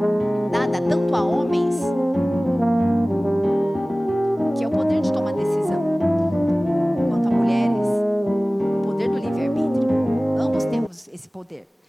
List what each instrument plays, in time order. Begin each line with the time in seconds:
Already playing: nylon-string guitar F3 A#3 D#4 G#4
0.00 trombone G#3
0.20 nylon-string guitar C3
0.49 trombone F3, nylon-string guitar A#3 D#4 G#4
0.65 trombone F3
0.85 nylon-string guitar F3 A#3 C#4 G#4
1.16 nylon-string guitar A#3 C#4 G#4
1.31 nylon-string guitar A#3 C#4 G#4
1.48 nylon-string guitar F3, trombone F4
1.78 nylon-string guitar A#3 C#4 G#4, trombone C#4
1.95 trombone C4
2.13 nylon-string guitar G2 F3 A#3 C#4, trombone C#4
2.31 nylon-string guitar F3 A#3 C#4
2.44 nylon-string guitar F3 A#3 C#4, trombone C4
2.59 trombone A#3
2.79 nylon-string guitar G2
3.07 nylon-string guitar F3 A#3 C#4, trombone G3
3.24 trombone G3
3.43 nylon-string guitar D#3 A#3 C#4 G4
3.74 nylon-string guitar A#3 C#4 G4
3.89 nylon-string guitar A#3 C#4 G4
4.06 nylon-string guitar A#2, trombone G4
4.37 nylon-string guitar A#3 C#4 G4, trombone D#4
4.51 trombone C#4
4.70 nylon-string guitar G#2 G3 C4 D#4, trombone D#4
4.89 nylon-string guitar G3 C4 D#4
5.01 nylon-string guitar G3 C4 D#4, trombone C4
5.36 nylon-string guitar D#3, trombone G#4
5.66 nylon-string guitar G3 C4 D#4, trombone F4
5.81 trombone D#4
6.00 nylon-string guitar G2 F3 B3 D4, trombone E4
6.31 nylon-string guitar F3 B3 D4, trombone D4
6.47 nylon-string guitar F3 B3 D4
6.65 nylon-string guitar D3, trombone E4
6.96 nylon-string guitar F3 B3 D4, trombone C4
7.10 trombone A#3
7.31 nylon-string guitar C3 G3 A#3 E4
7.62 nylon-string guitar A#3 E4
7.74 trombone G#3
8.24 trombone G3, nylon-string guitar G3 A#3 E4
8.60 nylon-string guitar D#3 A#3 C#4 G4
9.05 nylon-string guitar A#3 C#4 G4
9.23 nylon-string guitar A#2 A#3 C#4 G4, trombone A#3
9.41 trombone C#4
9.55 nylon-string guitar A#3 C#4 G4, trombone D#4
9.70 trombone C4
9.89 nylon-string guitar G#2 D#3 G#3 C4
10.05 nylon-string guitar D#3 G#3 C4, trombone A#3
10.20 trombone C4
10.53 nylon-string guitar D#3 G#3 C4
10.70 trombone A#3
10.83 trombone G#3